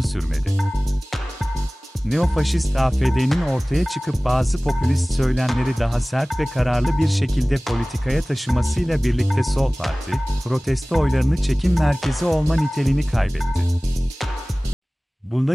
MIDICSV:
0, 0, Header, 1, 3, 480
1, 0, Start_track
1, 0, Key_signature, -2, "minor"
1, 0, Tempo, 545455
1, 37, Time_signature, 4, 2, 24, 8
1, 12962, End_track
2, 0, Start_track
2, 0, Title_t, "Analog synth bass"
2, 0, Program_c, 0, 38
2, 37, Note_on_c, 0, 31, 96
2, 369, Note_off_c, 0, 31, 0
2, 408, Note_on_c, 0, 43, 90
2, 599, Note_off_c, 0, 43, 0
2, 646, Note_on_c, 0, 31, 91
2, 735, Note_off_c, 0, 31, 0
2, 752, Note_on_c, 0, 31, 93
2, 861, Note_off_c, 0, 31, 0
2, 1363, Note_on_c, 0, 31, 87
2, 1454, Note_off_c, 0, 31, 0
2, 1958, Note_on_c, 0, 36, 100
2, 2290, Note_off_c, 0, 36, 0
2, 2319, Note_on_c, 0, 31, 92
2, 2514, Note_off_c, 0, 31, 0
2, 2564, Note_on_c, 0, 36, 84
2, 2654, Note_off_c, 0, 36, 0
2, 2672, Note_on_c, 0, 36, 91
2, 2782, Note_off_c, 0, 36, 0
2, 3283, Note_on_c, 0, 34, 89
2, 3374, Note_off_c, 0, 34, 0
2, 3640, Note_on_c, 0, 31, 95
2, 3838, Note_off_c, 0, 31, 0
2, 3879, Note_on_c, 0, 29, 95
2, 4210, Note_off_c, 0, 29, 0
2, 4243, Note_on_c, 0, 41, 83
2, 4436, Note_off_c, 0, 41, 0
2, 4481, Note_on_c, 0, 29, 88
2, 4573, Note_off_c, 0, 29, 0
2, 4593, Note_on_c, 0, 29, 87
2, 4702, Note_off_c, 0, 29, 0
2, 5209, Note_on_c, 0, 29, 89
2, 5297, Note_off_c, 0, 29, 0
2, 5798, Note_on_c, 0, 31, 98
2, 6129, Note_off_c, 0, 31, 0
2, 6170, Note_on_c, 0, 43, 88
2, 6360, Note_off_c, 0, 43, 0
2, 6410, Note_on_c, 0, 31, 84
2, 6497, Note_off_c, 0, 31, 0
2, 6518, Note_on_c, 0, 31, 95
2, 6624, Note_off_c, 0, 31, 0
2, 7127, Note_on_c, 0, 29, 89
2, 7216, Note_off_c, 0, 29, 0
2, 7479, Note_on_c, 0, 38, 101
2, 7677, Note_off_c, 0, 38, 0
2, 7718, Note_on_c, 0, 31, 97
2, 8049, Note_off_c, 0, 31, 0
2, 8092, Note_on_c, 0, 43, 89
2, 8281, Note_off_c, 0, 43, 0
2, 8330, Note_on_c, 0, 31, 87
2, 8417, Note_off_c, 0, 31, 0
2, 8439, Note_on_c, 0, 31, 92
2, 8545, Note_off_c, 0, 31, 0
2, 9051, Note_on_c, 0, 31, 81
2, 9138, Note_off_c, 0, 31, 0
2, 9634, Note_on_c, 0, 36, 104
2, 9967, Note_off_c, 0, 36, 0
2, 10008, Note_on_c, 0, 31, 91
2, 10199, Note_off_c, 0, 31, 0
2, 10245, Note_on_c, 0, 36, 87
2, 10335, Note_off_c, 0, 36, 0
2, 10357, Note_on_c, 0, 36, 94
2, 10464, Note_off_c, 0, 36, 0
2, 10966, Note_on_c, 0, 34, 93
2, 11055, Note_off_c, 0, 34, 0
2, 11315, Note_on_c, 0, 31, 102
2, 11515, Note_off_c, 0, 31, 0
2, 11556, Note_on_c, 0, 29, 100
2, 11889, Note_off_c, 0, 29, 0
2, 11924, Note_on_c, 0, 41, 90
2, 12117, Note_off_c, 0, 41, 0
2, 12167, Note_on_c, 0, 29, 85
2, 12256, Note_off_c, 0, 29, 0
2, 12275, Note_on_c, 0, 29, 89
2, 12383, Note_off_c, 0, 29, 0
2, 12883, Note_on_c, 0, 29, 83
2, 12962, Note_off_c, 0, 29, 0
2, 12962, End_track
3, 0, Start_track
3, 0, Title_t, "Drums"
3, 37, Note_on_c, 9, 36, 123
3, 46, Note_on_c, 9, 69, 66
3, 125, Note_off_c, 9, 36, 0
3, 134, Note_off_c, 9, 69, 0
3, 180, Note_on_c, 9, 69, 45
3, 181, Note_on_c, 9, 46, 50
3, 268, Note_off_c, 9, 69, 0
3, 269, Note_off_c, 9, 46, 0
3, 298, Note_on_c, 9, 69, 82
3, 386, Note_off_c, 9, 69, 0
3, 412, Note_on_c, 9, 46, 72
3, 421, Note_on_c, 9, 69, 52
3, 500, Note_off_c, 9, 46, 0
3, 509, Note_off_c, 9, 69, 0
3, 520, Note_on_c, 9, 77, 76
3, 526, Note_on_c, 9, 69, 62
3, 608, Note_off_c, 9, 77, 0
3, 614, Note_off_c, 9, 69, 0
3, 653, Note_on_c, 9, 46, 57
3, 663, Note_on_c, 9, 69, 42
3, 741, Note_off_c, 9, 46, 0
3, 751, Note_off_c, 9, 69, 0
3, 769, Note_on_c, 9, 69, 83
3, 857, Note_off_c, 9, 69, 0
3, 894, Note_on_c, 9, 69, 49
3, 897, Note_on_c, 9, 46, 64
3, 982, Note_off_c, 9, 69, 0
3, 985, Note_off_c, 9, 46, 0
3, 998, Note_on_c, 9, 36, 117
3, 999, Note_on_c, 9, 39, 80
3, 1011, Note_on_c, 9, 69, 65
3, 1086, Note_off_c, 9, 36, 0
3, 1087, Note_off_c, 9, 39, 0
3, 1099, Note_off_c, 9, 69, 0
3, 1132, Note_on_c, 9, 46, 57
3, 1144, Note_on_c, 9, 69, 44
3, 1220, Note_off_c, 9, 46, 0
3, 1232, Note_off_c, 9, 69, 0
3, 1238, Note_on_c, 9, 36, 104
3, 1242, Note_on_c, 9, 77, 76
3, 1253, Note_on_c, 9, 69, 88
3, 1326, Note_off_c, 9, 36, 0
3, 1330, Note_off_c, 9, 77, 0
3, 1341, Note_off_c, 9, 69, 0
3, 1373, Note_on_c, 9, 46, 75
3, 1376, Note_on_c, 9, 69, 53
3, 1461, Note_off_c, 9, 46, 0
3, 1464, Note_off_c, 9, 69, 0
3, 1486, Note_on_c, 9, 69, 51
3, 1574, Note_off_c, 9, 69, 0
3, 1607, Note_on_c, 9, 46, 51
3, 1622, Note_on_c, 9, 69, 43
3, 1695, Note_off_c, 9, 46, 0
3, 1710, Note_off_c, 9, 69, 0
3, 1717, Note_on_c, 9, 36, 65
3, 1727, Note_on_c, 9, 69, 94
3, 1805, Note_off_c, 9, 36, 0
3, 1815, Note_off_c, 9, 69, 0
3, 1854, Note_on_c, 9, 46, 76
3, 1860, Note_on_c, 9, 69, 60
3, 1942, Note_off_c, 9, 46, 0
3, 1948, Note_off_c, 9, 69, 0
3, 1958, Note_on_c, 9, 36, 118
3, 1963, Note_on_c, 9, 77, 69
3, 1966, Note_on_c, 9, 69, 57
3, 2046, Note_off_c, 9, 36, 0
3, 2051, Note_off_c, 9, 77, 0
3, 2054, Note_off_c, 9, 69, 0
3, 2091, Note_on_c, 9, 46, 53
3, 2096, Note_on_c, 9, 69, 45
3, 2179, Note_off_c, 9, 46, 0
3, 2184, Note_off_c, 9, 69, 0
3, 2210, Note_on_c, 9, 69, 87
3, 2298, Note_off_c, 9, 69, 0
3, 2327, Note_on_c, 9, 46, 62
3, 2339, Note_on_c, 9, 69, 47
3, 2415, Note_off_c, 9, 46, 0
3, 2427, Note_off_c, 9, 69, 0
3, 2445, Note_on_c, 9, 69, 62
3, 2533, Note_off_c, 9, 69, 0
3, 2569, Note_on_c, 9, 46, 62
3, 2578, Note_on_c, 9, 69, 47
3, 2657, Note_off_c, 9, 46, 0
3, 2666, Note_off_c, 9, 69, 0
3, 2681, Note_on_c, 9, 77, 76
3, 2686, Note_on_c, 9, 69, 88
3, 2769, Note_off_c, 9, 77, 0
3, 2774, Note_off_c, 9, 69, 0
3, 2806, Note_on_c, 9, 46, 61
3, 2815, Note_on_c, 9, 69, 52
3, 2894, Note_off_c, 9, 46, 0
3, 2903, Note_off_c, 9, 69, 0
3, 2917, Note_on_c, 9, 36, 127
3, 2924, Note_on_c, 9, 39, 83
3, 2930, Note_on_c, 9, 69, 56
3, 3005, Note_off_c, 9, 36, 0
3, 3012, Note_off_c, 9, 39, 0
3, 3018, Note_off_c, 9, 69, 0
3, 3052, Note_on_c, 9, 46, 64
3, 3061, Note_on_c, 9, 69, 39
3, 3140, Note_off_c, 9, 46, 0
3, 3149, Note_off_c, 9, 69, 0
3, 3158, Note_on_c, 9, 36, 60
3, 3167, Note_on_c, 9, 69, 86
3, 3246, Note_off_c, 9, 36, 0
3, 3255, Note_off_c, 9, 69, 0
3, 3288, Note_on_c, 9, 46, 76
3, 3306, Note_on_c, 9, 69, 49
3, 3376, Note_off_c, 9, 46, 0
3, 3394, Note_off_c, 9, 69, 0
3, 3397, Note_on_c, 9, 77, 71
3, 3412, Note_on_c, 9, 69, 65
3, 3485, Note_off_c, 9, 77, 0
3, 3500, Note_off_c, 9, 69, 0
3, 3533, Note_on_c, 9, 46, 46
3, 3540, Note_on_c, 9, 69, 47
3, 3621, Note_off_c, 9, 46, 0
3, 3628, Note_off_c, 9, 69, 0
3, 3639, Note_on_c, 9, 36, 106
3, 3648, Note_on_c, 9, 69, 92
3, 3727, Note_off_c, 9, 36, 0
3, 3736, Note_off_c, 9, 69, 0
3, 3772, Note_on_c, 9, 46, 65
3, 3783, Note_on_c, 9, 69, 59
3, 3860, Note_off_c, 9, 46, 0
3, 3871, Note_off_c, 9, 69, 0
3, 3879, Note_on_c, 9, 36, 115
3, 3888, Note_on_c, 9, 69, 58
3, 3967, Note_off_c, 9, 36, 0
3, 3976, Note_off_c, 9, 69, 0
3, 4009, Note_on_c, 9, 46, 49
3, 4027, Note_on_c, 9, 69, 41
3, 4097, Note_off_c, 9, 46, 0
3, 4115, Note_off_c, 9, 69, 0
3, 4124, Note_on_c, 9, 77, 75
3, 4129, Note_on_c, 9, 69, 85
3, 4212, Note_off_c, 9, 77, 0
3, 4217, Note_off_c, 9, 69, 0
3, 4250, Note_on_c, 9, 46, 67
3, 4259, Note_on_c, 9, 69, 49
3, 4338, Note_off_c, 9, 46, 0
3, 4347, Note_off_c, 9, 69, 0
3, 4362, Note_on_c, 9, 69, 55
3, 4450, Note_off_c, 9, 69, 0
3, 4490, Note_on_c, 9, 46, 61
3, 4498, Note_on_c, 9, 69, 41
3, 4578, Note_off_c, 9, 46, 0
3, 4586, Note_off_c, 9, 69, 0
3, 4598, Note_on_c, 9, 69, 91
3, 4686, Note_off_c, 9, 69, 0
3, 4722, Note_on_c, 9, 46, 67
3, 4739, Note_on_c, 9, 69, 45
3, 4810, Note_off_c, 9, 46, 0
3, 4827, Note_off_c, 9, 69, 0
3, 4834, Note_on_c, 9, 77, 74
3, 4836, Note_on_c, 9, 39, 83
3, 4841, Note_on_c, 9, 36, 122
3, 4845, Note_on_c, 9, 69, 58
3, 4922, Note_off_c, 9, 77, 0
3, 4924, Note_off_c, 9, 39, 0
3, 4929, Note_off_c, 9, 36, 0
3, 4933, Note_off_c, 9, 69, 0
3, 4970, Note_on_c, 9, 46, 59
3, 4979, Note_on_c, 9, 69, 44
3, 5058, Note_off_c, 9, 46, 0
3, 5067, Note_off_c, 9, 69, 0
3, 5075, Note_on_c, 9, 69, 82
3, 5081, Note_on_c, 9, 36, 108
3, 5163, Note_off_c, 9, 69, 0
3, 5169, Note_off_c, 9, 36, 0
3, 5202, Note_on_c, 9, 46, 62
3, 5211, Note_on_c, 9, 69, 55
3, 5290, Note_off_c, 9, 46, 0
3, 5299, Note_off_c, 9, 69, 0
3, 5323, Note_on_c, 9, 69, 60
3, 5411, Note_off_c, 9, 69, 0
3, 5440, Note_on_c, 9, 46, 46
3, 5458, Note_on_c, 9, 69, 42
3, 5528, Note_off_c, 9, 46, 0
3, 5546, Note_off_c, 9, 69, 0
3, 5547, Note_on_c, 9, 77, 85
3, 5558, Note_on_c, 9, 69, 85
3, 5561, Note_on_c, 9, 36, 62
3, 5635, Note_off_c, 9, 77, 0
3, 5646, Note_off_c, 9, 69, 0
3, 5649, Note_off_c, 9, 36, 0
3, 5682, Note_on_c, 9, 46, 68
3, 5695, Note_on_c, 9, 69, 54
3, 5770, Note_off_c, 9, 46, 0
3, 5783, Note_off_c, 9, 69, 0
3, 5795, Note_on_c, 9, 69, 55
3, 5800, Note_on_c, 9, 36, 119
3, 5883, Note_off_c, 9, 69, 0
3, 5888, Note_off_c, 9, 36, 0
3, 5920, Note_on_c, 9, 46, 44
3, 5933, Note_on_c, 9, 69, 41
3, 6008, Note_off_c, 9, 46, 0
3, 6021, Note_off_c, 9, 69, 0
3, 6024, Note_on_c, 9, 77, 76
3, 6041, Note_on_c, 9, 69, 80
3, 6112, Note_off_c, 9, 77, 0
3, 6129, Note_off_c, 9, 69, 0
3, 6166, Note_on_c, 9, 46, 66
3, 6178, Note_on_c, 9, 69, 47
3, 6254, Note_off_c, 9, 46, 0
3, 6266, Note_off_c, 9, 69, 0
3, 6277, Note_on_c, 9, 69, 59
3, 6365, Note_off_c, 9, 69, 0
3, 6408, Note_on_c, 9, 46, 61
3, 6414, Note_on_c, 9, 69, 43
3, 6496, Note_off_c, 9, 46, 0
3, 6502, Note_off_c, 9, 69, 0
3, 6520, Note_on_c, 9, 69, 79
3, 6608, Note_off_c, 9, 69, 0
3, 6650, Note_on_c, 9, 46, 59
3, 6655, Note_on_c, 9, 69, 45
3, 6738, Note_off_c, 9, 46, 0
3, 6743, Note_off_c, 9, 69, 0
3, 6749, Note_on_c, 9, 77, 72
3, 6754, Note_on_c, 9, 39, 77
3, 6759, Note_on_c, 9, 36, 117
3, 6759, Note_on_c, 9, 69, 65
3, 6837, Note_off_c, 9, 77, 0
3, 6842, Note_off_c, 9, 39, 0
3, 6847, Note_off_c, 9, 36, 0
3, 6847, Note_off_c, 9, 69, 0
3, 6881, Note_on_c, 9, 46, 57
3, 6895, Note_on_c, 9, 69, 46
3, 6969, Note_off_c, 9, 46, 0
3, 6983, Note_off_c, 9, 69, 0
3, 6996, Note_on_c, 9, 69, 79
3, 6998, Note_on_c, 9, 36, 59
3, 7084, Note_off_c, 9, 69, 0
3, 7086, Note_off_c, 9, 36, 0
3, 7121, Note_on_c, 9, 46, 67
3, 7130, Note_on_c, 9, 69, 46
3, 7209, Note_off_c, 9, 46, 0
3, 7218, Note_off_c, 9, 69, 0
3, 7236, Note_on_c, 9, 69, 61
3, 7324, Note_off_c, 9, 69, 0
3, 7350, Note_on_c, 9, 46, 53
3, 7371, Note_on_c, 9, 69, 47
3, 7438, Note_off_c, 9, 46, 0
3, 7459, Note_off_c, 9, 69, 0
3, 7470, Note_on_c, 9, 77, 75
3, 7476, Note_on_c, 9, 69, 83
3, 7478, Note_on_c, 9, 36, 103
3, 7558, Note_off_c, 9, 77, 0
3, 7564, Note_off_c, 9, 69, 0
3, 7566, Note_off_c, 9, 36, 0
3, 7609, Note_on_c, 9, 46, 67
3, 7616, Note_on_c, 9, 69, 53
3, 7697, Note_off_c, 9, 46, 0
3, 7704, Note_off_c, 9, 69, 0
3, 7718, Note_on_c, 9, 36, 117
3, 7724, Note_on_c, 9, 69, 60
3, 7806, Note_off_c, 9, 36, 0
3, 7812, Note_off_c, 9, 69, 0
3, 7840, Note_on_c, 9, 46, 50
3, 7849, Note_on_c, 9, 69, 37
3, 7928, Note_off_c, 9, 46, 0
3, 7937, Note_off_c, 9, 69, 0
3, 7949, Note_on_c, 9, 69, 84
3, 8037, Note_off_c, 9, 69, 0
3, 8082, Note_on_c, 9, 46, 71
3, 8090, Note_on_c, 9, 69, 54
3, 8170, Note_off_c, 9, 46, 0
3, 8178, Note_off_c, 9, 69, 0
3, 8186, Note_on_c, 9, 77, 81
3, 8197, Note_on_c, 9, 69, 62
3, 8274, Note_off_c, 9, 77, 0
3, 8285, Note_off_c, 9, 69, 0
3, 8322, Note_on_c, 9, 46, 60
3, 8327, Note_on_c, 9, 69, 38
3, 8410, Note_off_c, 9, 46, 0
3, 8415, Note_off_c, 9, 69, 0
3, 8433, Note_on_c, 9, 69, 79
3, 8521, Note_off_c, 9, 69, 0
3, 8559, Note_on_c, 9, 46, 65
3, 8568, Note_on_c, 9, 69, 47
3, 8647, Note_off_c, 9, 46, 0
3, 8656, Note_off_c, 9, 69, 0
3, 8668, Note_on_c, 9, 39, 68
3, 8675, Note_on_c, 9, 36, 122
3, 8683, Note_on_c, 9, 69, 57
3, 8756, Note_off_c, 9, 39, 0
3, 8763, Note_off_c, 9, 36, 0
3, 8771, Note_off_c, 9, 69, 0
3, 8803, Note_on_c, 9, 46, 58
3, 8809, Note_on_c, 9, 69, 45
3, 8891, Note_off_c, 9, 46, 0
3, 8897, Note_off_c, 9, 69, 0
3, 8907, Note_on_c, 9, 77, 88
3, 8916, Note_on_c, 9, 36, 98
3, 8916, Note_on_c, 9, 69, 94
3, 8995, Note_off_c, 9, 77, 0
3, 9004, Note_off_c, 9, 36, 0
3, 9004, Note_off_c, 9, 69, 0
3, 9030, Note_on_c, 9, 46, 73
3, 9047, Note_on_c, 9, 69, 50
3, 9118, Note_off_c, 9, 46, 0
3, 9135, Note_off_c, 9, 69, 0
3, 9159, Note_on_c, 9, 69, 60
3, 9247, Note_off_c, 9, 69, 0
3, 9280, Note_on_c, 9, 46, 50
3, 9280, Note_on_c, 9, 69, 44
3, 9368, Note_off_c, 9, 46, 0
3, 9368, Note_off_c, 9, 69, 0
3, 9391, Note_on_c, 9, 69, 81
3, 9396, Note_on_c, 9, 36, 59
3, 9479, Note_off_c, 9, 69, 0
3, 9484, Note_off_c, 9, 36, 0
3, 9517, Note_on_c, 9, 46, 75
3, 9522, Note_on_c, 9, 69, 50
3, 9605, Note_off_c, 9, 46, 0
3, 9610, Note_off_c, 9, 69, 0
3, 9629, Note_on_c, 9, 77, 82
3, 9635, Note_on_c, 9, 36, 111
3, 9639, Note_on_c, 9, 69, 60
3, 9717, Note_off_c, 9, 77, 0
3, 9723, Note_off_c, 9, 36, 0
3, 9727, Note_off_c, 9, 69, 0
3, 9758, Note_on_c, 9, 46, 49
3, 9767, Note_on_c, 9, 69, 47
3, 9846, Note_off_c, 9, 46, 0
3, 9855, Note_off_c, 9, 69, 0
3, 9870, Note_on_c, 9, 69, 85
3, 9958, Note_off_c, 9, 69, 0
3, 10000, Note_on_c, 9, 46, 62
3, 10005, Note_on_c, 9, 69, 48
3, 10088, Note_off_c, 9, 46, 0
3, 10093, Note_off_c, 9, 69, 0
3, 10114, Note_on_c, 9, 69, 57
3, 10202, Note_off_c, 9, 69, 0
3, 10238, Note_on_c, 9, 46, 68
3, 10245, Note_on_c, 9, 69, 42
3, 10326, Note_off_c, 9, 46, 0
3, 10333, Note_off_c, 9, 69, 0
3, 10355, Note_on_c, 9, 77, 75
3, 10357, Note_on_c, 9, 69, 85
3, 10443, Note_off_c, 9, 77, 0
3, 10445, Note_off_c, 9, 69, 0
3, 10487, Note_on_c, 9, 46, 68
3, 10494, Note_on_c, 9, 69, 50
3, 10575, Note_off_c, 9, 46, 0
3, 10582, Note_off_c, 9, 69, 0
3, 10593, Note_on_c, 9, 39, 74
3, 10594, Note_on_c, 9, 36, 115
3, 10606, Note_on_c, 9, 69, 54
3, 10681, Note_off_c, 9, 39, 0
3, 10682, Note_off_c, 9, 36, 0
3, 10694, Note_off_c, 9, 69, 0
3, 10725, Note_on_c, 9, 46, 68
3, 10734, Note_on_c, 9, 69, 41
3, 10813, Note_off_c, 9, 46, 0
3, 10822, Note_off_c, 9, 69, 0
3, 10834, Note_on_c, 9, 36, 57
3, 10842, Note_on_c, 9, 69, 90
3, 10922, Note_off_c, 9, 36, 0
3, 10930, Note_off_c, 9, 69, 0
3, 10961, Note_on_c, 9, 46, 67
3, 10976, Note_on_c, 9, 69, 53
3, 11049, Note_off_c, 9, 46, 0
3, 11064, Note_off_c, 9, 69, 0
3, 11070, Note_on_c, 9, 77, 77
3, 11075, Note_on_c, 9, 69, 57
3, 11158, Note_off_c, 9, 77, 0
3, 11163, Note_off_c, 9, 69, 0
3, 11207, Note_on_c, 9, 46, 60
3, 11219, Note_on_c, 9, 69, 44
3, 11295, Note_off_c, 9, 46, 0
3, 11307, Note_off_c, 9, 69, 0
3, 11314, Note_on_c, 9, 36, 99
3, 11317, Note_on_c, 9, 69, 91
3, 11402, Note_off_c, 9, 36, 0
3, 11405, Note_off_c, 9, 69, 0
3, 11449, Note_on_c, 9, 46, 66
3, 11455, Note_on_c, 9, 69, 54
3, 11537, Note_off_c, 9, 46, 0
3, 11543, Note_off_c, 9, 69, 0
3, 11555, Note_on_c, 9, 36, 115
3, 11562, Note_on_c, 9, 69, 62
3, 11643, Note_off_c, 9, 36, 0
3, 11650, Note_off_c, 9, 69, 0
3, 11690, Note_on_c, 9, 46, 56
3, 11699, Note_on_c, 9, 69, 39
3, 11778, Note_off_c, 9, 46, 0
3, 11787, Note_off_c, 9, 69, 0
3, 11796, Note_on_c, 9, 77, 70
3, 11798, Note_on_c, 9, 69, 77
3, 11884, Note_off_c, 9, 77, 0
3, 11886, Note_off_c, 9, 69, 0
3, 11927, Note_on_c, 9, 46, 74
3, 11934, Note_on_c, 9, 69, 52
3, 12015, Note_off_c, 9, 46, 0
3, 12022, Note_off_c, 9, 69, 0
3, 12047, Note_on_c, 9, 69, 56
3, 12135, Note_off_c, 9, 69, 0
3, 12174, Note_on_c, 9, 46, 69
3, 12180, Note_on_c, 9, 69, 44
3, 12262, Note_off_c, 9, 46, 0
3, 12268, Note_off_c, 9, 69, 0
3, 12283, Note_on_c, 9, 69, 88
3, 12371, Note_off_c, 9, 69, 0
3, 12405, Note_on_c, 9, 46, 61
3, 12416, Note_on_c, 9, 69, 51
3, 12493, Note_off_c, 9, 46, 0
3, 12504, Note_off_c, 9, 69, 0
3, 12510, Note_on_c, 9, 39, 81
3, 12517, Note_on_c, 9, 36, 121
3, 12517, Note_on_c, 9, 77, 82
3, 12519, Note_on_c, 9, 69, 60
3, 12598, Note_off_c, 9, 39, 0
3, 12605, Note_off_c, 9, 36, 0
3, 12605, Note_off_c, 9, 77, 0
3, 12607, Note_off_c, 9, 69, 0
3, 12639, Note_on_c, 9, 46, 66
3, 12653, Note_on_c, 9, 69, 43
3, 12727, Note_off_c, 9, 46, 0
3, 12741, Note_off_c, 9, 69, 0
3, 12754, Note_on_c, 9, 69, 84
3, 12755, Note_on_c, 9, 36, 96
3, 12842, Note_off_c, 9, 69, 0
3, 12843, Note_off_c, 9, 36, 0
3, 12887, Note_on_c, 9, 46, 78
3, 12892, Note_on_c, 9, 69, 52
3, 12962, Note_off_c, 9, 46, 0
3, 12962, Note_off_c, 9, 69, 0
3, 12962, End_track
0, 0, End_of_file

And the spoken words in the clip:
sürmedi. Neofaşist AFD'nin ortaya çıkıp bazı popülist söylemleri daha sert ve kararlı bir şekilde politikaya taşımasıyla birlikte Sol Parti, protesto oylarını çekim merkezi olma niteliğini kaybetti. Bunda